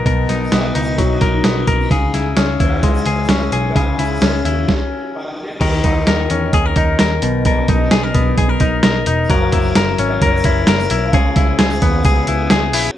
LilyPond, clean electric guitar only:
\new Staff \with { instrumentName = "Clean electric guitar" } { \time 4/4 \key b \major \tempo 4 = 130 <b, fis b dis' ais'>8 dis'8 b8 dis'8 fis8 ais'8 b8 ais'8 | <cis gis'>8 e'8 cis'8 e'8 gis8 gis'8 cis'8 gis'8 | <cis gis'>8 e'8 cis'8 e'8 r2 | <dis ais'>8 dis'8 ais'8 cis'8 gis'16 ais'16 dis'8 ais'8 b,8 |
<b, ais'>8 dis'8 gis'16 ais'16 b8 gis'16 ais'16 dis'8 ais'8 dis'8 | <fis ais'>8 e'8 ais'8 cis'8 ais'8 e'8 ais'8 e'8 | <cis gis'>8 e'8 gis'8 b8 gis'8 e'8 gis'8 e'8 | }